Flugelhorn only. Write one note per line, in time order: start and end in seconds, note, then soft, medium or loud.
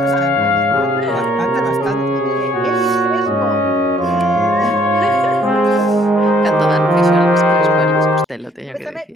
0.00 0.68 C#5 medium
0.72 1.07 G#4 medium
1.08 1.83 A#4 medium
1.81 2.54 G#4 loud
2.54 3.25 F#4 medium
3.27 3.97 C#4 medium
3.98 4.69 F4 loud
4.71 5.44 F4 loud
5.43 5.90 G#4 medium
6.15 6.49 D#4 medium
6.51 6.88 G4 medium
6.87 7.22 F4 medium
7.22 7.58 G4 medium
7.59 7.94 G#4 medium
7.94 8.24 G4 medium